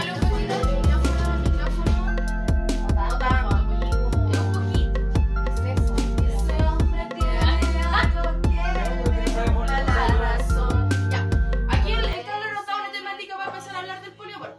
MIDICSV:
0, 0, Header, 1, 6, 480
1, 0, Start_track
1, 0, Tempo, 410959
1, 259, Time_signature, 4, 2, 24, 8
1, 14168, End_track
2, 0, Start_track
2, 0, Title_t, "Synth bell"
2, 0, Program_c, 0, 98
2, 731, Note_on_c, 0, 88, 91
2, 1186, Note_off_c, 0, 88, 0
2, 1221, Note_on_c, 0, 89, 84
2, 2133, Note_off_c, 0, 89, 0
2, 2423, Note_on_c, 0, 91, 78
2, 3574, Note_off_c, 0, 91, 0
2, 3628, Note_on_c, 0, 89, 83
2, 3852, Note_off_c, 0, 89, 0
2, 3859, Note_on_c, 0, 88, 80
2, 4087, Note_off_c, 0, 88, 0
2, 4577, Note_on_c, 0, 89, 89
2, 5029, Note_off_c, 0, 89, 0
2, 5057, Note_on_c, 0, 91, 84
2, 5971, Note_off_c, 0, 91, 0
2, 6261, Note_on_c, 0, 89, 82
2, 7413, Note_off_c, 0, 89, 0
2, 8411, Note_on_c, 0, 88, 91
2, 8866, Note_off_c, 0, 88, 0
2, 8897, Note_on_c, 0, 89, 83
2, 9811, Note_off_c, 0, 89, 0
2, 10101, Note_on_c, 0, 91, 81
2, 11254, Note_off_c, 0, 91, 0
2, 11309, Note_on_c, 0, 89, 85
2, 11533, Note_off_c, 0, 89, 0
2, 11539, Note_on_c, 0, 88, 81
2, 11767, Note_off_c, 0, 88, 0
2, 12259, Note_on_c, 0, 89, 89
2, 12711, Note_off_c, 0, 89, 0
2, 12739, Note_on_c, 0, 91, 89
2, 13653, Note_off_c, 0, 91, 0
2, 13940, Note_on_c, 0, 89, 81
2, 14168, Note_off_c, 0, 89, 0
2, 14168, End_track
3, 0, Start_track
3, 0, Title_t, "Synth keys"
3, 0, Program_c, 1, 88
3, 262, Note_on_c, 1, 81, 105
3, 499, Note_on_c, 1, 77, 90
3, 734, Note_on_c, 1, 72, 91
3, 1701, Note_off_c, 1, 81, 0
3, 1939, Note_off_c, 1, 77, 0
3, 2177, Note_off_c, 1, 72, 0
3, 2182, Note_on_c, 1, 81, 102
3, 2421, Note_on_c, 1, 77, 93
3, 2649, Note_on_c, 1, 76, 93
3, 3621, Note_off_c, 1, 81, 0
3, 3861, Note_off_c, 1, 77, 0
3, 4094, Note_off_c, 1, 76, 0
3, 4097, Note_on_c, 1, 81, 104
3, 4337, Note_on_c, 1, 77, 86
3, 4575, Note_on_c, 1, 70, 93
3, 5538, Note_off_c, 1, 81, 0
3, 5778, Note_off_c, 1, 77, 0
3, 6012, Note_on_c, 1, 81, 105
3, 6017, Note_off_c, 1, 70, 0
3, 6263, Note_on_c, 1, 77, 83
3, 6502, Note_on_c, 1, 70, 92
3, 7456, Note_off_c, 1, 81, 0
3, 7701, Note_off_c, 1, 77, 0
3, 7941, Note_off_c, 1, 70, 0
3, 7943, Note_on_c, 1, 81, 106
3, 8179, Note_on_c, 1, 77, 91
3, 8414, Note_on_c, 1, 72, 89
3, 9381, Note_off_c, 1, 81, 0
3, 9620, Note_off_c, 1, 77, 0
3, 9857, Note_off_c, 1, 72, 0
3, 9862, Note_on_c, 1, 81, 103
3, 10102, Note_on_c, 1, 77, 91
3, 10330, Note_on_c, 1, 76, 91
3, 11301, Note_off_c, 1, 81, 0
3, 11541, Note_off_c, 1, 77, 0
3, 11775, Note_off_c, 1, 76, 0
3, 11778, Note_on_c, 1, 81, 102
3, 12017, Note_on_c, 1, 77, 87
3, 12256, Note_on_c, 1, 70, 89
3, 13219, Note_off_c, 1, 81, 0
3, 13458, Note_off_c, 1, 77, 0
3, 13692, Note_on_c, 1, 81, 110
3, 13698, Note_off_c, 1, 70, 0
3, 13943, Note_on_c, 1, 77, 79
3, 14168, Note_off_c, 1, 77, 0
3, 14168, Note_off_c, 1, 81, 0
3, 14168, End_track
4, 0, Start_track
4, 0, Title_t, "Ambient pad"
4, 0, Program_c, 2, 92
4, 0, Note_on_c, 2, 53, 82
4, 0, Note_on_c, 2, 57, 75
4, 0, Note_on_c, 2, 58, 77
4, 0, Note_on_c, 2, 67, 90
4, 214, Note_off_c, 2, 57, 0
4, 220, Note_off_c, 2, 58, 0
4, 221, Note_off_c, 2, 53, 0
4, 221, Note_off_c, 2, 67, 0
4, 262, Note_on_c, 2, 53, 83
4, 262, Note_on_c, 2, 57, 72
4, 262, Note_on_c, 2, 60, 77
4, 262, Note_on_c, 2, 65, 91
4, 4062, Note_off_c, 2, 65, 0
4, 4063, Note_off_c, 2, 53, 0
4, 4063, Note_off_c, 2, 57, 0
4, 4063, Note_off_c, 2, 60, 0
4, 4101, Note_on_c, 2, 55, 71
4, 4102, Note_on_c, 2, 53, 83
4, 4102, Note_on_c, 2, 58, 76
4, 4103, Note_on_c, 2, 67, 88
4, 7902, Note_off_c, 2, 53, 0
4, 7903, Note_off_c, 2, 58, 0
4, 7903, Note_off_c, 2, 67, 0
4, 7940, Note_on_c, 2, 65, 87
4, 7941, Note_on_c, 2, 53, 81
4, 7941, Note_on_c, 2, 60, 71
4, 11742, Note_off_c, 2, 53, 0
4, 11742, Note_off_c, 2, 60, 0
4, 11742, Note_off_c, 2, 65, 0
4, 11780, Note_on_c, 2, 58, 74
4, 11780, Note_on_c, 2, 67, 91
4, 11781, Note_on_c, 2, 53, 82
4, 14168, Note_off_c, 2, 53, 0
4, 14168, Note_off_c, 2, 55, 0
4, 14168, Note_off_c, 2, 58, 0
4, 14168, Note_off_c, 2, 67, 0
4, 14168, End_track
5, 0, Start_track
5, 0, Title_t, "808-style bass"
5, 0, Program_c, 3, 38
5, 259, Note_on_c, 3, 29, 112
5, 490, Note_off_c, 3, 29, 0
5, 739, Note_on_c, 3, 29, 109
5, 970, Note_off_c, 3, 29, 0
5, 980, Note_on_c, 3, 36, 104
5, 1671, Note_off_c, 3, 36, 0
5, 1701, Note_on_c, 3, 29, 107
5, 2161, Note_off_c, 3, 29, 0
5, 2178, Note_on_c, 3, 29, 113
5, 2870, Note_off_c, 3, 29, 0
5, 2901, Note_on_c, 3, 28, 105
5, 3361, Note_off_c, 3, 28, 0
5, 3379, Note_on_c, 3, 29, 102
5, 3840, Note_off_c, 3, 29, 0
5, 3859, Note_on_c, 3, 29, 109
5, 4090, Note_off_c, 3, 29, 0
5, 4098, Note_on_c, 3, 31, 115
5, 4560, Note_off_c, 3, 31, 0
5, 4579, Note_on_c, 3, 31, 102
5, 4810, Note_off_c, 3, 31, 0
5, 4821, Note_on_c, 3, 43, 106
5, 5511, Note_off_c, 3, 43, 0
5, 5541, Note_on_c, 3, 31, 114
5, 6001, Note_off_c, 3, 31, 0
5, 6020, Note_on_c, 3, 31, 103
5, 6501, Note_on_c, 3, 43, 97
5, 6519, Note_off_c, 3, 31, 0
5, 6728, Note_off_c, 3, 43, 0
5, 6742, Note_on_c, 3, 31, 104
5, 7202, Note_off_c, 3, 31, 0
5, 7220, Note_on_c, 3, 31, 104
5, 7459, Note_on_c, 3, 34, 104
5, 7477, Note_off_c, 3, 31, 0
5, 7688, Note_off_c, 3, 34, 0
5, 7701, Note_on_c, 3, 31, 105
5, 7930, Note_off_c, 3, 31, 0
5, 7939, Note_on_c, 3, 29, 107
5, 8170, Note_off_c, 3, 29, 0
5, 8420, Note_on_c, 3, 29, 110
5, 8650, Note_off_c, 3, 29, 0
5, 8661, Note_on_c, 3, 36, 107
5, 9351, Note_off_c, 3, 36, 0
5, 9381, Note_on_c, 3, 29, 112
5, 9841, Note_off_c, 3, 29, 0
5, 9859, Note_on_c, 3, 29, 112
5, 10550, Note_off_c, 3, 29, 0
5, 10581, Note_on_c, 3, 28, 105
5, 11041, Note_off_c, 3, 28, 0
5, 11059, Note_on_c, 3, 29, 106
5, 11520, Note_off_c, 3, 29, 0
5, 11540, Note_on_c, 3, 29, 106
5, 11770, Note_off_c, 3, 29, 0
5, 11780, Note_on_c, 3, 31, 114
5, 12241, Note_off_c, 3, 31, 0
5, 12260, Note_on_c, 3, 31, 107
5, 12490, Note_off_c, 3, 31, 0
5, 12501, Note_on_c, 3, 43, 108
5, 13192, Note_off_c, 3, 43, 0
5, 13222, Note_on_c, 3, 31, 112
5, 13682, Note_off_c, 3, 31, 0
5, 13700, Note_on_c, 3, 31, 103
5, 14168, Note_off_c, 3, 31, 0
5, 14168, End_track
6, 0, Start_track
6, 0, Title_t, "Drums"
6, 18, Note_on_c, 9, 42, 70
6, 135, Note_off_c, 9, 42, 0
6, 258, Note_on_c, 9, 42, 66
6, 259, Note_on_c, 9, 36, 120
6, 375, Note_off_c, 9, 36, 0
6, 375, Note_off_c, 9, 42, 0
6, 622, Note_on_c, 9, 37, 98
6, 739, Note_off_c, 9, 37, 0
6, 740, Note_on_c, 9, 42, 76
6, 857, Note_off_c, 9, 42, 0
6, 979, Note_on_c, 9, 42, 78
6, 981, Note_on_c, 9, 36, 84
6, 1095, Note_off_c, 9, 42, 0
6, 1097, Note_off_c, 9, 36, 0
6, 1221, Note_on_c, 9, 42, 85
6, 1222, Note_on_c, 9, 38, 127
6, 1338, Note_off_c, 9, 42, 0
6, 1339, Note_off_c, 9, 38, 0
6, 1458, Note_on_c, 9, 42, 69
6, 1575, Note_off_c, 9, 42, 0
6, 1701, Note_on_c, 9, 36, 97
6, 1703, Note_on_c, 9, 42, 78
6, 1818, Note_off_c, 9, 36, 0
6, 1819, Note_off_c, 9, 42, 0
6, 1945, Note_on_c, 9, 37, 99
6, 2062, Note_off_c, 9, 37, 0
6, 2179, Note_on_c, 9, 36, 114
6, 2179, Note_on_c, 9, 42, 68
6, 2296, Note_off_c, 9, 36, 0
6, 2296, Note_off_c, 9, 42, 0
6, 2542, Note_on_c, 9, 37, 100
6, 2659, Note_off_c, 9, 37, 0
6, 2660, Note_on_c, 9, 42, 75
6, 2777, Note_off_c, 9, 42, 0
6, 2899, Note_on_c, 9, 42, 76
6, 2901, Note_on_c, 9, 36, 88
6, 3016, Note_off_c, 9, 42, 0
6, 3018, Note_off_c, 9, 36, 0
6, 3142, Note_on_c, 9, 42, 82
6, 3143, Note_on_c, 9, 38, 126
6, 3258, Note_off_c, 9, 42, 0
6, 3259, Note_off_c, 9, 38, 0
6, 3379, Note_on_c, 9, 36, 93
6, 3379, Note_on_c, 9, 42, 68
6, 3495, Note_off_c, 9, 42, 0
6, 3496, Note_off_c, 9, 36, 0
6, 3623, Note_on_c, 9, 42, 78
6, 3740, Note_off_c, 9, 42, 0
6, 3743, Note_on_c, 9, 37, 96
6, 3859, Note_on_c, 9, 36, 96
6, 3860, Note_off_c, 9, 37, 0
6, 3976, Note_off_c, 9, 36, 0
6, 4099, Note_on_c, 9, 36, 121
6, 4099, Note_on_c, 9, 42, 69
6, 4216, Note_off_c, 9, 36, 0
6, 4216, Note_off_c, 9, 42, 0
6, 4462, Note_on_c, 9, 37, 94
6, 4579, Note_off_c, 9, 37, 0
6, 4579, Note_on_c, 9, 42, 69
6, 4696, Note_off_c, 9, 42, 0
6, 4819, Note_on_c, 9, 42, 75
6, 4821, Note_on_c, 9, 36, 88
6, 4935, Note_off_c, 9, 42, 0
6, 4938, Note_off_c, 9, 36, 0
6, 5062, Note_on_c, 9, 42, 82
6, 5063, Note_on_c, 9, 38, 126
6, 5179, Note_off_c, 9, 42, 0
6, 5180, Note_off_c, 9, 38, 0
6, 5300, Note_on_c, 9, 42, 66
6, 5416, Note_off_c, 9, 42, 0
6, 5541, Note_on_c, 9, 36, 90
6, 5543, Note_on_c, 9, 42, 76
6, 5658, Note_off_c, 9, 36, 0
6, 5660, Note_off_c, 9, 42, 0
6, 5786, Note_on_c, 9, 37, 103
6, 5903, Note_off_c, 9, 37, 0
6, 6020, Note_on_c, 9, 36, 123
6, 6021, Note_on_c, 9, 42, 66
6, 6137, Note_off_c, 9, 36, 0
6, 6137, Note_off_c, 9, 42, 0
6, 6384, Note_on_c, 9, 37, 97
6, 6500, Note_off_c, 9, 37, 0
6, 6501, Note_on_c, 9, 42, 70
6, 6618, Note_off_c, 9, 42, 0
6, 6741, Note_on_c, 9, 42, 63
6, 6742, Note_on_c, 9, 36, 86
6, 6858, Note_off_c, 9, 42, 0
6, 6859, Note_off_c, 9, 36, 0
6, 6860, Note_on_c, 9, 42, 65
6, 6977, Note_off_c, 9, 42, 0
6, 6983, Note_on_c, 9, 42, 86
6, 6984, Note_on_c, 9, 38, 125
6, 7100, Note_off_c, 9, 42, 0
6, 7101, Note_off_c, 9, 38, 0
6, 7219, Note_on_c, 9, 42, 67
6, 7220, Note_on_c, 9, 36, 96
6, 7336, Note_off_c, 9, 36, 0
6, 7336, Note_off_c, 9, 42, 0
6, 7463, Note_on_c, 9, 42, 75
6, 7580, Note_off_c, 9, 42, 0
6, 7585, Note_on_c, 9, 37, 96
6, 7700, Note_on_c, 9, 36, 95
6, 7701, Note_off_c, 9, 37, 0
6, 7817, Note_off_c, 9, 36, 0
6, 7939, Note_on_c, 9, 36, 118
6, 7940, Note_on_c, 9, 42, 70
6, 8056, Note_off_c, 9, 36, 0
6, 8057, Note_off_c, 9, 42, 0
6, 8304, Note_on_c, 9, 37, 97
6, 8420, Note_on_c, 9, 42, 74
6, 8421, Note_off_c, 9, 37, 0
6, 8537, Note_off_c, 9, 42, 0
6, 8659, Note_on_c, 9, 42, 77
6, 8661, Note_on_c, 9, 36, 91
6, 8776, Note_off_c, 9, 42, 0
6, 8778, Note_off_c, 9, 36, 0
6, 8902, Note_on_c, 9, 42, 83
6, 8903, Note_on_c, 9, 38, 122
6, 9019, Note_off_c, 9, 42, 0
6, 9020, Note_off_c, 9, 38, 0
6, 9139, Note_on_c, 9, 42, 70
6, 9256, Note_off_c, 9, 42, 0
6, 9381, Note_on_c, 9, 36, 95
6, 9383, Note_on_c, 9, 42, 82
6, 9498, Note_off_c, 9, 36, 0
6, 9500, Note_off_c, 9, 42, 0
6, 9625, Note_on_c, 9, 37, 103
6, 9741, Note_off_c, 9, 37, 0
6, 9859, Note_on_c, 9, 36, 125
6, 9859, Note_on_c, 9, 42, 72
6, 9976, Note_off_c, 9, 36, 0
6, 9976, Note_off_c, 9, 42, 0
6, 10223, Note_on_c, 9, 37, 96
6, 10340, Note_off_c, 9, 37, 0
6, 10340, Note_on_c, 9, 42, 73
6, 10457, Note_off_c, 9, 42, 0
6, 10580, Note_on_c, 9, 42, 77
6, 10581, Note_on_c, 9, 36, 89
6, 10696, Note_off_c, 9, 42, 0
6, 10698, Note_off_c, 9, 36, 0
6, 10823, Note_on_c, 9, 42, 81
6, 10824, Note_on_c, 9, 38, 127
6, 10940, Note_off_c, 9, 42, 0
6, 10941, Note_off_c, 9, 38, 0
6, 11059, Note_on_c, 9, 36, 100
6, 11059, Note_on_c, 9, 42, 69
6, 11176, Note_off_c, 9, 36, 0
6, 11176, Note_off_c, 9, 42, 0
6, 11304, Note_on_c, 9, 42, 79
6, 11420, Note_off_c, 9, 42, 0
6, 11424, Note_on_c, 9, 37, 100
6, 11540, Note_off_c, 9, 37, 0
6, 11540, Note_on_c, 9, 36, 98
6, 11657, Note_off_c, 9, 36, 0
6, 11780, Note_on_c, 9, 36, 120
6, 11780, Note_on_c, 9, 42, 70
6, 11897, Note_off_c, 9, 36, 0
6, 11897, Note_off_c, 9, 42, 0
6, 12143, Note_on_c, 9, 37, 100
6, 12260, Note_off_c, 9, 37, 0
6, 12261, Note_on_c, 9, 42, 76
6, 12378, Note_off_c, 9, 42, 0
6, 12499, Note_on_c, 9, 42, 76
6, 12502, Note_on_c, 9, 36, 88
6, 12616, Note_off_c, 9, 42, 0
6, 12619, Note_off_c, 9, 36, 0
6, 12742, Note_on_c, 9, 42, 82
6, 12743, Note_on_c, 9, 38, 124
6, 12859, Note_off_c, 9, 42, 0
6, 12860, Note_off_c, 9, 38, 0
6, 12979, Note_on_c, 9, 42, 68
6, 13096, Note_off_c, 9, 42, 0
6, 13222, Note_on_c, 9, 36, 90
6, 13223, Note_on_c, 9, 42, 79
6, 13339, Note_off_c, 9, 36, 0
6, 13340, Note_off_c, 9, 42, 0
6, 13466, Note_on_c, 9, 37, 100
6, 13583, Note_off_c, 9, 37, 0
6, 13700, Note_on_c, 9, 36, 121
6, 13700, Note_on_c, 9, 42, 68
6, 13817, Note_off_c, 9, 36, 0
6, 13817, Note_off_c, 9, 42, 0
6, 14064, Note_on_c, 9, 37, 100
6, 14168, Note_off_c, 9, 37, 0
6, 14168, End_track
0, 0, End_of_file